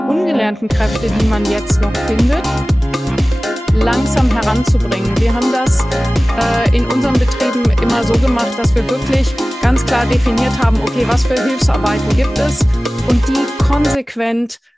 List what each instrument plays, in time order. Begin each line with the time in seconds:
0.09 grand piano G#3 C4 C#4 D#4
0.34 grand piano G#3 C4 C#4 F4
0.70 fingered electric bass C#2, grand piano G#3 D#4 F4 C5, string section F4 D#5 C6, kick, closed hi-hat, crash, impact, shaker
0.84 fingered electric bass C#3, closed hi-hat, shaker
0.95 clean electric guitar C#4 D#4 F4 C5, open hi-hat, high woodblock, shaker
1.08 fingered electric bass C#2, closed hi-hat, shaker
1.20 kick, snare, closed hi-hat, shaker
1.33 clean electric guitar C#4 D#4 F4 C5, closed hi-hat, shaker
1.44 grand piano G#3 C4 D#4 F4, open hi-hat, shaker
1.58 closed hi-hat, shaker
1.69 fingered electric bass G#1, grand piano G#3 C4 D#4 F4, kick, closed hi-hat, shaker
1.83 clean electric guitar C#4 D#4 F4 C5, closed hi-hat, high woodblock, shaker
1.94 fingered electric bass C#2, grand piano G#3 C4 D#4 F4, open hi-hat, shaker
2.08 closed hi-hat, shaker
2.19 kick, snare, closed hi-hat, shaker
2.32 grand piano G#3 C4 D#4 F4, clean electric guitar C#4 D#4 F4 C5, closed hi-hat, high woodblock, shaker
2.44 fingered electric bass C#2, grand piano G#3 C4 D#4 F4, open hi-hat, shaker
2.57 muted clean electric guitar stroke, closed hi-hat, shaker
2.69 fingered electric bass C#2, string section F5, kick, closed hi-hat, shaker
2.82 fingered electric bass C#3, closed hi-hat, shaker
2.94 clean electric guitar C#4 D#4 F4 C5, open hi-hat, high woodblock, shaker
3.07 fingered electric bass C#2, closed hi-hat, shaker
3.18 kick, snare, closed hi-hat, shaker
3.31 clean electric guitar C#4 D#4 F4 C5, closed hi-hat, shaker
3.43 grand piano G#3 C4 D#4 F4, open hi-hat, shaker
3.56 closed hi-hat, shaker
3.68 fingered electric bass G#1, kick, closed hi-hat, shaker
3.81 grand piano G#3 C4 D#4 F4, clean electric guitar C#4 D#4 F4 C#5, closed hi-hat, high woodblock, shaker
3.93 fingered electric bass C#2, grand piano G#3 D#4 G#4, open hi-hat, shaker
4.06 closed hi-hat, shaker
4.17 kick, snare, closed hi-hat, shaker
4.30 clean electric guitar C#4 D#4 F4 C5, closed hi-hat, high woodblock, shaker
4.42 fingered electric bass C#2, grand piano G#3 C4 D#4 F4, open hi-hat, shaker
4.55 muted clean electric guitar stroke, closed hi-hat, shaker
4.67 fingered electric bass A#1, string section G#4, kick, closed hi-hat, shaker
4.80 fingered electric bass A#2, closed hi-hat, shaker
4.92 clean electric guitar C#4 G#4 A#4 C5, open hi-hat, high woodblock, shaker
5.05 fingered electric bass A#1, closed hi-hat, shaker
5.16 kick, snare, closed hi-hat, shaker
5.29 clean electric guitar C#4 G#4 A#4 C5, closed hi-hat, shaker
5.41 grand piano G#3 C4 C#4 F4, open hi-hat, shaker
5.55 closed hi-hat, shaker
5.66 fingered electric bass G#1, grand piano G#3 C4 C#4 F4, kick, closed hi-hat, shaker
5.79 clean electric guitar C#4 G#4 A#4 C5, closed hi-hat, high woodblock, shaker
5.91 fingered electric bass A#1, grand piano G#3 C4 C#4 F4, open hi-hat, shaker
6.05 closed hi-hat, shaker
6.16 kick, snare, closed hi-hat, shaker
6.28 grand piano G#3 C4 C#4 F4, clean electric guitar C#4 G#4 A#4 D#5, closed hi-hat, high woodblock, shaker
6.40 fingered electric bass A#1, grand piano G#3 C4 C#4 F4, open hi-hat, shaker
6.53 muted clean electric guitar stroke, closed hi-hat, shaker
6.66 fingered electric bass A#1, kick, closed hi-hat, shaker
6.79 fingered electric bass A#2, closed hi-hat, shaker
6.90 clean electric guitar C#4 G#4 A#4 C5, open hi-hat, high woodblock, shaker
7.03 fingered electric bass A#1, closed hi-hat, shaker
7.15 muted clean electric guitar stroke, kick, snare, closed hi-hat, shaker
7.28 clean electric guitar C#4 G#4 A#4 C5, closed hi-hat, shaker
7.40 grand piano G#3 C4 C#4 D#4, open hi-hat, shaker
7.53 closed hi-hat, shaker
7.65 fingered electric bass G#1, kick, closed hi-hat, shaker
7.77 grand piano G#3 C4 C#4 F4, clean electric guitar C#4 G#4 A#4 C5, closed hi-hat, high woodblock, shaker
7.89 fingered electric bass A#2, grand piano G#3 C#4 G#4 C5, open hi-hat, shaker
8.03 fingered electric bass A#1, closed hi-hat, shaker
8.14 kick, snare, closed hi-hat, shaker
8.27 clean electric guitar C#4 G#4 A#4 C5, closed hi-hat, high woodblock, shaker
8.39 grand piano G#3 C4 C#4 F4, open hi-hat, shaker
8.52 muted clean electric guitar stroke, closed hi-hat, shaker
8.64 fingered electric bass C#2, string section F4 D#5, kick, closed hi-hat, ride, shaker
8.77 fingered electric bass C#3, closed hi-hat, shaker
8.89 clean electric guitar C#4 D#4 F4 C5, open hi-hat, ride, high woodblock, shaker
9.02 fingered electric bass C#2, closed hi-hat, shaker
9.13 kick, snare, closed hi-hat, ride, shaker
9.26 clean electric guitar C#4 D#4 F4 C5, closed hi-hat, shaker
9.38 grand piano G#3 C4 D#4 F4, open hi-hat, ride, shaker
9.51 closed hi-hat, shaker
9.63 fingered electric bass G#1, grand piano G#3 C4 D#4 F4, kick, closed hi-hat, ride, shaker
9.76 clean electric guitar C#4 D#4 F4 A#4, closed hi-hat, high woodblock, shaker
9.88 fingered electric bass C#2, grand piano G#3 C4 D#4 F4, open hi-hat, ride, shaker
10.01 closed hi-hat, shaker
10.12 kick, snare, closed hi-hat, ride, shaker
10.26 grand piano G#3 C4 D#4 F4, clean electric guitar C#4 D#4 F4 C5, closed hi-hat, high woodblock, shaker
10.37 fingered electric bass C#2, grand piano G#3 C4 D#4 F4, open hi-hat, ride, shaker
10.50 muted clean electric guitar stroke, closed hi-hat, shaker
10.62 fingered electric bass C#2, kick, closed hi-hat, ride, shaker
10.75 fingered electric bass C#3, closed hi-hat, shaker
10.87 clean electric guitar C#4 D#4 F4 C5, open hi-hat, ride, high woodblock, shaker
11.00 fingered electric bass C#2, closed hi-hat, shaker
11.11 kick, snare, closed hi-hat, ride, shaker
11.25 clean electric guitar C#4 D#4 F4 C5, closed hi-hat, shaker
11.36 grand piano G#3 C4 D#4 F4, open hi-hat, ride, shaker
11.50 closed hi-hat, shaker
11.61 fingered electric bass G#1, kick, closed hi-hat, ride, shaker
11.74 grand piano G#3 C4 D#4 F4, clean electric guitar C#4 D#4 F4 C5, closed hi-hat, high woodblock, shaker
11.86 fingered electric bass C#2, grand piano G#3 D#4 G#4 C5, open hi-hat, ride, shaker
11.99 closed hi-hat, shaker
12.10 kick, snare, closed hi-hat, ride, shaker
12.24 clean electric guitar C#4 D#4 F4 C5, closed hi-hat, high woodblock, shaker
12.35 fingered electric bass C#2, grand piano G#3 C4 D#4 F4, open hi-hat, ride, shaker
12.49 muted clean electric guitar stroke, closed hi-hat, shaker
12.61 fingered electric bass A#1, string section C#4 G#4 C6, kick, closed hi-hat, ride, shaker
12.73 fingered electric bass A#2, closed hi-hat, shaker
12.85 clean electric guitar C#4 G#4 A#4 C5, open hi-hat, ride, high woodblock, shaker
12.98 fingered electric bass A#1, closed hi-hat, shaker
13.10 kick, snare, closed hi-hat, ride, shaker
13.23 clean electric guitar C#4 G#4 A#4 C5, closed hi-hat, shaker
13.35 grand piano G#3 C4 C#4 F4, open hi-hat, ride, shaker
13.48 closed hi-hat, shaker
13.59 fingered electric bass G#1, grand piano G#3 C4 C#4 F4, kick, closed hi-hat, ride, shaker
13.73 clean electric guitar C#4 G#4 A#4 C5, closed hi-hat, high woodblock, shaker
13.84 fingered electric bass A#1, grand piano G#3 C4 C#4 F4, open hi-hat, ride, shaker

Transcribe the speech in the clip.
ungelernten Kräfte, die man jetzt noch findet, langsam heranzubringen. Wir haben das äh, in unseren Betrieben immer so gemacht, dass wir wirklich ganz klar definiert haben, okay, was für Hilfsarbeiten gibt es und die konsequent